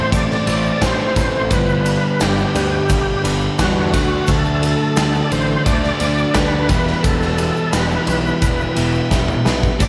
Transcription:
Already playing: A2 E3 A3 E4 C5
0.11 A1 C4 E4 A4 D5, kick, ride, shaker
0.30 snare
0.46 A1 A2 E3 A3 C4 E4 A4 C5, ride, shaker
0.65 shaker
0.80 A1 A2 E3 A3 C4 E4 A4 C5, kick, snare, ride, shaker
1.16 A1 C4 E4 A4 B4, kick, ride, shaker
1.49 G1 G2 D3 G3 B3 D4 G4 B4, kick, ride, shaker
1.69 shaker
1.84 B3 D4 G4 B4, ride, shaker
2.19 G1 B3 D4 G4 A4, snare, ride, shaker
2.23 G4
2.38 shaker
2.54 D2 B3 D4 G4 B4, ride, shaker
2.88 G1 B3 D4 G4 B4, kick, ride, shaker
3.23 G1 G2 D3 G3 B3 D4 G4 B4, ride, shaker
3.41 shaker
3.58 E2 G2 D3 G3 B3 D4 F#4 G4 B4, kick, snare, ride, shaker
3.91 D2 D3 F#3 A3 D4 F#4 A4, kick, ride, shaker
3.96 D4
4.27 D2 A4, kick, ride, shaker
4.45 shaker
4.61 A3 D4 F#4 A4, ride, shaker
4.95 D2 A3 D4 F#4 A4, snare, ride, shaker
5.14 shaker
5.24 D5
5.32 A1 A3 D4 F#4 A4 C5, ride, shaker
5.65 D2 D3 A3 D4 F#4 A4 D5, kick, ride, shaker
5.83 snare
6.00 D2 D3 A3 D4 F#4 A4, ride, shaker
6.18 shaker
6.34 D2 A3 D4 F#4 A4 B4, kick, snare, ride, shaker
6.68 E1 E2 B2 E3 G3 B3 E4 G4 B4, kick, ride, shaker
6.87 snare
7.03 E1 A4, kick, ride, shaker
7.21 snare, shaker
7.38 B3 E4 G4 B4, ride, shaker
7.56 shaker
7.71 E1 B3 E4 G4 B4, snare, ride, shaker
7.91 shaker
8.06 B1 B3 E4 G4 B4, ride, shaker
8.26 shaker
8.41 E1 E2 B2 E3 B3 E4 G4 B4, kick, ride, shaker
8.60 shaker
8.75 E1 E2 B2 E3 B3 E4 G4 B4, ride, shaker
8.95 shaker
9.10 E1 B3 E4 G4 B4, kick, snare, shaker
9.28 mid tom, shaker
9.44 B1 B3 E4 G4 B4, snare, shaker
9.63 kick, shaker
9.79 A1 A2 E3 A3 C4 E4 A4 C5 D5, kick, crash, shaker

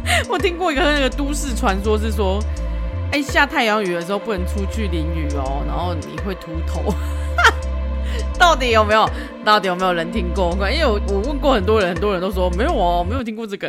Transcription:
Already playing: A#3 D4 E4 C5
0.03 E2
0.24 closed hi-hat
0.39 kick, cross-stick, closed hi-hat
0.76 G1
0.96 closed hi-hat
1.12 G1, closed hi-hat
1.48 A#1
1.69 closed hi-hat
1.84 D2 F3, closed hi-hat
2.41 closed hi-hat
2.56 A1, closed hi-hat
2.93 F2
3.13 closed hi-hat
3.29 kick, cross-stick, closed hi-hat
3.85 closed hi-hat
4.01 closed hi-hat
4.37 D2
4.58 closed hi-hat
4.73 D2, closed hi-hat
5.30 closed hi-hat
5.46 A1, closed hi-hat
5.82 F2
6.02 closed hi-hat
6.18 kick, cross-stick, closed hi-hat
6.54 D2
6.74 closed hi-hat
6.90 closed hi-hat
7.47 closed hi-hat
7.62 C2 A#3, closed hi-hat
8.19 closed hi-hat
8.35 G1, closed hi-hat
8.71 E2
8.91 closed hi-hat
9.07 kick, cross-stick, closed hi-hat
9.64 closed hi-hat
9.79 closed hi-hat
10.15 C2
10.36 closed hi-hat
10.51 C2, closed hi-hat
11.08 closed hi-hat
11.24 G1, closed hi-hat
11.60 E2
11.81 closed hi-hat
11.96 kick, cross-stick, closed hi-hat
12.33 C2
12.53 closed hi-hat
12.69 G1, closed hi-hat
13.05 E2

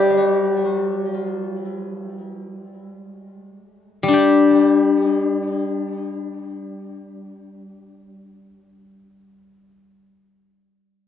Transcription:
Already playing: G3 G4 C5 D5 E5
4.03 G3
4.08 D4
4.13 G4

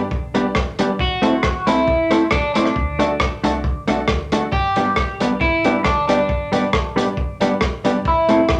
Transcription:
Already playing: D4
0.11 B1, kick
0.34 G3 B3 D4 G4 B4 D5, closed hi-hat
0.55 E1, kick, cross-stick
0.79 G3 B3 D4 G4 B4 D5, closed hi-hat
0.99 A1 F#4, kick
1.22 A3 C4 E4 A4 C5, closed hi-hat
1.43 B1, kick, cross-stick
1.66 C2 A3 C4 E4 A4 C5, closed hi-hat
1.88 E1, kick
2.10 A3 C4 E4 A4 C5, closed hi-hat
2.31 A1 D4, muted hollow-body jazz guitar stroke, kick, cross-stick
2.54 A3 C4 D4 E4 A4 C5, closed hi-hat
2.65 cross-stick
2.76 D2, kick
2.99 A3 D4 F#4 A4 D5, closed hi-hat
3.20 A1, kick, cross-stick
3.43 C2 A3 D4 F#4 A4 D5, closed hi-hat
3.64 D2, kick
3.87 B1 A3 D4 F#4 A4 D5, closed hi-hat
4.08 D2, kick, cross-stick
4.32 A3 D4 F#4 A4 D5, closed hi-hat
4.52 G1 G4, kick
4.76 G3 B3 D4 G4 B4 D5, closed hi-hat
4.96 kick, cross-stick
5.20 B1 G3 B3 D4 G4 B4 D5, closed hi-hat
5.41 G1 E4, kick
5.64 G3 B3 D4 G4 B4 D5, closed hi-hat
5.84 D2 D4, muted hollow-body jazz guitar stroke, kick, cross-stick
6.08 G3 B3 D4 G4 B4 D5, closed hi-hat
6.29 G1, kick
6.52 G3 B3 D4 G4 B4 D5, closed hi-hat
6.73 B1, kick, cross-stick
6.96 A1 G3 B3 D4 G4 B4 D5, closed hi-hat
7.17 G1, kick
7.40 G3 B3 D4 G4 B4 D5, closed hi-hat
7.61 E1, kick, cross-stick
7.84 G3 B3 D4 G4 B4 D5, closed hi-hat
8.05 A1 E4, kick
8.29 A3 C4 E4 A4 C5, closed hi-hat
8.49 E2, kick, cross-stick

